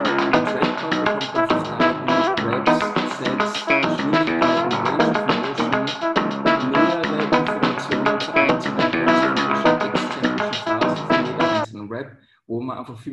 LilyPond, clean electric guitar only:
\new Staff \with { instrumentName = "Clean electric guitar" } { \clef bass \time 4/4 \key cis \dorian \tempo 4 = 103 r8 b16 gis16 fis16 r8 gis16 r8 fis16 r8. e16 r16 | r8 b16 gis16 fis16 r8 gis16 r8 fis16 r8. e16 r16 | r8 ais16 gis16 fis16 r8 gis16 r8 fis16 r8. e16 r16 | r8 b16 gis16 fis16 r8 gis16 r8 fis16 r8. e16 r16 |
r8 b16 gis16 fis16 r8 gis16 r8 fis16 r8. e16 r16 | }